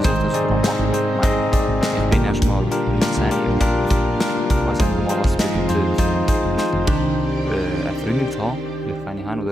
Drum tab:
RD |----------------|----------------|--------------x-|----------------|
HH |x-x-x-x-x-x-x-x-|x-x-x-x-x-x-x-x-|x-x-x-x-x-x-----|----------------|
SD |----o-------o---|----o-------o---|----o-------o---|----------------|
T1 |----------------|----------------|-------------o--|----------------|
BD |o-------o-o---o-|o-------o-o---o-|o--o----o-o---o-|----------------|